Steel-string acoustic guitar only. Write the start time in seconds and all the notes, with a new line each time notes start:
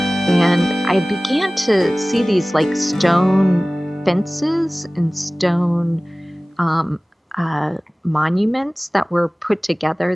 Already playing: G2 D3 G3 B3 D4 A4
0.27 G3 B3 D4 A4
0.57 G3 B3 D4 A4
1.80 G3 B3 D4 A4
2.13 G3 B3 D4 A4
2.60 G3 B3 D4 A4
2.88 G2
2.93 D3 G3
2.98 B3 D4
3.04 A4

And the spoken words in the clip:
and I began to see these like stone fences and stone um, uh, monuments that were put together.